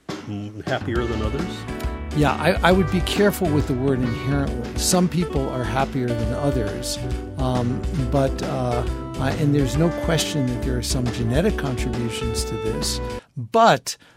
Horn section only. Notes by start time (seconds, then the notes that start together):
0.95 F#3 A3 D4 A4
1.39 D3 F#3 B3 F#4
1.66 B2 E3 A3 E4
2.11 B2 D3 A3 D4
2.27 D3 F#3 B3 F#4
2.71 D3 G3 B3 G4
3.15 D3 F#3 B3 F#4
3.44 B2 E3 G3 E4
3.88 B2 D3 G3 D4
4.05 D3 F#3 B3 F#4
9.74 E3 G3 D4 G4